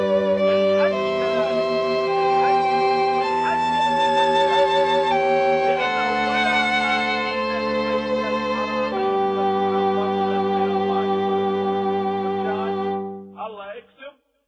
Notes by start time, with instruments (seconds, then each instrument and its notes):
Already playing: cello G2, viola G4, violin B4 D5
0.37 viola G4, violin D5
0.92 cello E2, viola G4, violin C5 E5
1.49 viola G4, violin C5
2.07 cello E2, violin G5
2.67 viola G4, violin C5
3.25 cello E2, violin A5
3.86 viola G4, violin C#5
4.47 cello E2
5.11 viola G4, violin C#5 G5
5.80 cello D2, viola A4, violin C5 F#5
6.53 viola A4, violin C5
7.31 cello D2, violin C5
8.16 viola A4, violin C5
8.98 cello G2, viola B3, violin G4